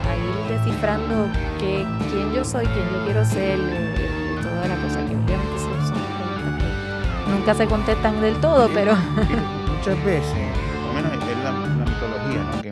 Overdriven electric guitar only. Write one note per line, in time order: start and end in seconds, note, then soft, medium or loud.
0.05 0.47 A2 loud
0.48 0.66 A2 medium
0.70 1.12 D3 medium
1.13 1.30 A2 medium
1.34 1.77 D#3 medium
1.78 1.96 A2 medium
2.00 2.43 D3 loud
2.44 2.62 A2 medium
2.66 3.08 A2 loud
3.09 3.27 A2 medium
3.30 3.73 D3 medium
3.75 3.92 A2 medium
3.97 4.39 D#3 medium
4.41 4.58 A2 medium
4.63 5.05 D3 loud
5.07 5.24 A2 medium
5.28 5.71 D3 loud
5.73 5.90 D3 medium
5.94 6.37 G3 medium
6.39 6.56 D3 medium
6.61 7.03 G3 medium
7.04 7.25 F3 medium
7.26 7.69 D3 loud
7.70 7.91 C3 loud
7.92 8.35 D3 loud
8.36 8.54 D3 medium
8.58 9.01 G3 medium
9.02 9.20 D3 medium
9.24 9.67 G3 medium
9.68 9.89 F3 loud
9.90 10.33 D3 medium
10.34 10.55 C3 medium
10.55 10.98 D3 loud
11.00 11.17 D3 medium
11.21 11.64 G3 medium
11.65 11.83 D3 medium
11.87 12.30 G#3 medium
12.32 12.49 D3 medium
12.53 12.62 G3 loud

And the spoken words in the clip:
a ir descifrando que, quién yo soy, quién yo quiero ser eh, y toda la cosa, que obviamente son, son preguntas que nunca se contestan del todo, Y- pero y muchas veces, por lo menos es la, la mitología, ¿no? Que